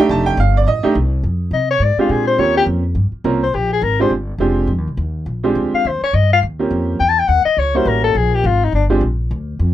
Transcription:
Already playing: upright piano A3 D4 D#4
0.00 upright piano G4
0.09 upright bass F1, upright piano A5
0.26 upright piano G5
0.37 upright bass G1, upright piano F5
0.57 upright piano D5
0.67 upright bass A1, upright piano D#5
0.83 upright piano A3 D4 D#4 G4, muted upright bass stroke
0.95 upright bass C2
1.23 upright bass F2
1.51 upright bass C3, soprano saxophone D#5
1.70 soprano saxophone C#5
1.80 upright bass G#2, soprano saxophone D5
1.97 upright piano G#3 C4 D4 F4 G4, soprano saxophone F4, muted upright bass stroke
2.09 upright bass A#2, soprano saxophone G#4
2.27 soprano saxophone C5
2.38 upright bass D#2, upright piano A#3 C4 C#4 F4 G4, soprano saxophone C#5
2.57 soprano saxophone G4
2.66 upright bass F2
2.95 upright bass G2
3.12 muted upright bass stroke
3.24 upright bass C2, upright piano A#3 C4 C#4 F4 A#4
3.43 soprano saxophone C5
3.54 upright bass A#1, soprano saxophone G4
3.73 soprano saxophone G#4
3.82 upright bass G#1, soprano saxophone A#4
4.00 upright piano G#3 C4 D4 F4 G4, soprano saxophone C5
4.10 upright bass G1
4.38 upright bass F1, upright piano G#3 C4 D4 F4 G4
4.67 upright bass F2
4.78 upright bass D#2
4.87 upright bass C2
4.97 upright bass D#2
5.26 upright bass A#1
5.44 upright piano G#3 C4 D4 F4 G4
5.55 upright bass D2
5.73 soprano saxophone F5, muted upright bass stroke
5.85 upright bass D#2, soprano saxophone C5
6.02 soprano saxophone C#5, muted upright bass stroke
6.13 upright bass G2, soprano saxophone D#5
6.33 soprano saxophone F5
6.43 upright bass D#2
6.59 upright piano A#3 C4 C#4 F4 G4
6.71 upright bass F2
7.00 upright bass E2, soprano saxophone G5
7.09 soprano saxophone A5
7.19 soprano saxophone G5
7.28 upright bass D#2, soprano saxophone F#5
7.45 soprano saxophone D#5, muted upright bass stroke
7.57 upright bass C#2, soprano saxophone C#5
7.75 upright piano G3 A#3 C#4 E4 F#4, soprano saxophone C5
7.85 upright bass A1, soprano saxophone A#4
8.03 soprano saxophone A4
8.15 upright bass A#1, soprano saxophone G#4
8.34 soprano saxophone G4
8.44 upright bass G#1, soprano saxophone F4
8.64 soprano saxophone D#4
8.72 upright bass G1, soprano saxophone D4
8.90 upright piano G#3 C4 D4 F4 G4
9.01 upright bass A#1
9.31 upright bass D2
9.59 upright bass F2

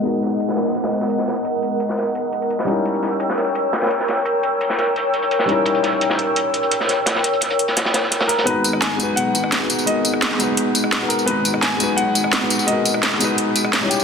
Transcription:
Already playing: analog synth pad G#3 B3 A#4 D#5 F#5
0.01 felt piano G#3 B3 D#4, closed hi-hat
0.06 felt piano F#4 A#4
0.13 closed hi-hat
0.22 snare, closed hi-hat
0.40 closed hi-hat
0.49 snare
0.57 snare, closed hi-hat
0.66 snare
0.75 snare, closed hi-hat
0.83 snare, closed hi-hat
0.92 snare, closed hi-hat
1.01 snare, closed hi-hat
1.10 closed hi-hat
1.18 snare
1.28 snare, closed hi-hat
1.45 closed hi-hat
1.62 closed hi-hat
1.80 closed hi-hat
1.89 snare
1.97 snare, closed hi-hat
2.15 closed hi-hat
2.32 closed hi-hat
2.42 closed hi-hat
2.50 closed hi-hat
2.59 snare
2.64 felt piano G3 C#4 D#4, analog synth pad C#5 G5 E6, closed hi-hat
2.70 felt piano E4 A#4
2.85 closed hi-hat
2.94 closed hi-hat
3.03 snare, closed hi-hat
3.20 closed hi-hat
3.30 snare
3.38 snare, closed hi-hat
3.55 closed hi-hat
3.73 snare, closed hi-hat
3.81 snare, closed hi-hat
3.86 snare, closed hi-hat
3.90 closed hi-hat
4.00 snare
4.08 snare, closed hi-hat
4.25 closed hi-hat
4.43 closed hi-hat
4.61 closed hi-hat
4.70 snare
4.78 snare, closed hi-hat
4.96 closed hi-hat
5.14 closed hi-hat
5.22 closed hi-hat
5.31 closed hi-hat
5.39 snare
5.45 felt piano G3 C#4 D#4, closed hi-hat
5.50 felt piano E4 A#4
5.66 closed hi-hat
5.75 closed hi-hat
5.83 snare, closed hi-hat
6.01 closed hi-hat
6.10 snare
6.19 closed hi-hat
6.36 closed hi-hat
6.54 closed hi-hat
6.63 closed hi-hat
6.71 closed hi-hat
6.80 snare
6.89 snare, closed hi-hat
7.06 snare, closed hi-hat
7.15 snare
7.24 closed hi-hat
7.33 closed hi-hat
7.41 snare, closed hi-hat
7.50 closed hi-hat
7.59 closed hi-hat
7.68 snare, closed hi-hat
7.77 snare, closed hi-hat
7.85 snare, closed hi-hat
7.94 snare, closed hi-hat
8.03 snare
8.11 snare, closed hi-hat
8.21 snare, closed hi-hat
8.28 grand piano A#4, snare, closed hi-hat
8.38 snare, closed hi-hat
8.43 detuned saw bass G#1, felt piano G#3 B3 D#4, analog synth pad B3 F#5 A#5, grand piano B4, closed hi-hat
8.49 felt piano F#4 A#5
8.64 closed hi-hat, tambourine
8.73 cross-stick
8.81 grand piano G#5, snare, closed hi-hat
8.96 detuned saw bass F#1, felt piano G#3 B3 D#4, closed hi-hat, tambourine
9.01 felt piano F#4 B4
9.16 detuned saw bass B1, grand piano F#5, closed hi-hat
9.35 detuned saw bass G#1, closed hi-hat, tambourine
9.44 cross-stick
9.52 snare, closed hi-hat
9.59 felt piano G#3 B3 D#4 F#4 B4
9.70 closed hi-hat, tambourine
9.79 tambourine
9.84 felt piano G#3 B3 D#4, grand piano D#5, closed hi-hat
9.89 felt piano F#4 A#4
10.05 closed hi-hat, tambourine
10.14 cross-stick
10.22 snare, closed hi-hat
10.31 snare
10.36 detuned saw bass F#1, felt piano G#3 B3 D#4, closed hi-hat, tambourine
10.41 felt piano F#4 B4
10.57 closed hi-hat
10.75 closed hi-hat, tambourine
10.84 cross-stick
10.92 snare, closed hi-hat
10.99 felt piano G#3 B3 D#4 F#4 B4
11.09 grand piano A#4, closed hi-hat, tambourine
11.19 tambourine
11.24 detuned saw bass G#1, felt piano G#3 B3 D#4, grand piano B4, closed hi-hat
11.29 felt piano F#4 A#5
11.45 closed hi-hat, tambourine
11.54 cross-stick
11.61 grand piano G#5, snare, closed hi-hat
11.76 detuned saw bass F#1, felt piano G#3 B3 D#4, closed hi-hat, tambourine
11.82 felt piano F#4 B4
11.96 detuned saw bass B1, grand piano F#5, closed hi-hat
12.15 detuned saw bass G#1, closed hi-hat, tambourine
12.24 cross-stick
12.33 snare, closed hi-hat
12.40 felt piano G#3 B3 D#4 F#4 B4
12.50 closed hi-hat, tambourine
12.59 tambourine
12.65 felt piano G#3 B3 D#4, grand piano D#5, closed hi-hat
12.70 felt piano F#4 A#4
12.85 closed hi-hat, tambourine
12.94 cross-stick
13.03 snare, closed hi-hat
13.12 snare
13.17 detuned saw bass F#1, felt piano G#3 B3 D#4, closed hi-hat, tambourine
13.22 felt piano F#4 B4
13.38 closed hi-hat
13.56 closed hi-hat, tambourine
13.65 cross-stick
13.73 snare, closed hi-hat
13.80 felt piano G3 C#4 D#4 E4 C#5
13.90 grand piano G4, analog synth pad G5, closed hi-hat, tambourine
14.00 tambourine

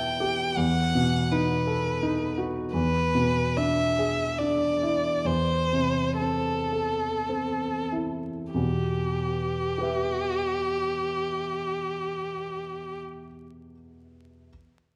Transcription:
Already playing: grand piano E2 B2 E4 B4 E5, violin G5
0.20 grand piano G4
0.57 grand piano E2, violin F#5
0.95 grand piano B2
1.32 grand piano D#4, violin B4
1.67 grand piano A4
2.02 grand piano D#4
2.38 grand piano F#4
2.73 grand piano E2, violin B4
3.15 grand piano B2
3.57 grand piano D4, violin E5
3.99 grand piano G#4
4.38 grand piano D4, violin D5
4.83 grand piano E4
5.25 grand piano E2, violin C5
5.72 grand piano C3
6.20 grand piano C4, violin A4
6.73 grand piano A4
7.29 grand piano C4
7.92 grand piano E4
8.53 grand piano E2 B2, violin G4
9.78 grand piano G4 B4
9.83 grand piano E5

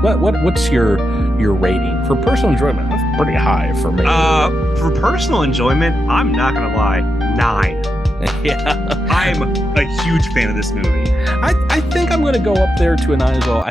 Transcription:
Already playing: 808-style bass C2, ambient pad D#3 A#3 C4 D#4, harp D#5 G5 A#5
0.34 harp F5
0.55 808-style bass A#1, ambient pad C4 G4, harp A#4
0.98 harp D5
1.20 808-style bass A#1
1.63 harp F5
2.27 808-style bass A#1, harp G5
2.91 harp A5
3.13 harp G5
3.34 808-style bass A#1
3.98 808-style bass A#1, ambient pad D4, harp A#4
4.41 harp D5
4.63 808-style bass A#1
5.06 harp F5
5.70 808-style bass A#1, harp G5
6.34 harp A#5
6.55 harp F5
6.77 808-style bass A#1
7.21 harp G5
7.41 808-style bass G1, ambient pad F3 G3 A#3 G4, harp A#4, kick, closed hi-hat
7.63 808-style bass G1, kick, closed hi-hat
7.84 harp D5, closed hi-hat
8.05 808-style bass G1, kick, closed hi-hat
8.27 clap, closed hi-hat
8.48 harp F5, closed hi-hat
8.59 closed hi-hat
8.70 closed hi-hat
8.91 closed hi-hat
9.13 808-style bass G1, harp G5, kick, closed hi-hat
9.34 closed hi-hat
9.55 closed hi-hat
9.77 808-style bass G1, harp A#5, kick, closed hi-hat
9.98 harp A5, clap, closed hi-hat
10.19 808-style bass G1, kick, closed hi-hat
10.30 closed hi-hat
10.41 closed hi-hat
10.62 closed hi-hat
10.84 808-style bass C2, ambient pad D#3 C4 D#4, harp C5, kick, closed hi-hat
11.05 808-style bass C2, kick, closed hi-hat
11.27 harp D#5, closed hi-hat
11.48 808-style bass C2, kick, closed hi-hat
11.70 clap, closed hi-hat
11.91 harp F5, closed hi-hat
12.02 closed hi-hat
12.13 closed hi-hat
12.34 closed hi-hat
12.55 808-style bass C2, harp G5, kick, closed hi-hat
12.77 808-style bass C2, kick, closed hi-hat
12.98 closed hi-hat
13.09 808-style bass D2
13.20 808-style bass C2, harp A#5, kick, closed hi-hat
13.27 closed hi-hat
13.34 closed hi-hat
13.41 harp D#5, clap, closed hi-hat
13.52 808-style bass D#2

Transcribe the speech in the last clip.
What what what's your your rating for personal enjoyment? That's pretty high for me. Uh, for personal enjoyment, I'm not gonna lie, nine. yeah, I'm a huge fan of this movie. I I think I'm gonna go up there to a nine as well. I